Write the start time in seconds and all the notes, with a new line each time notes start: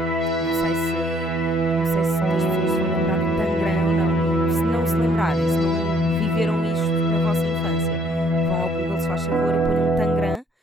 Already playing: E2 E3 E4 B4 E5 B5
2.21 F#3
9.32 B3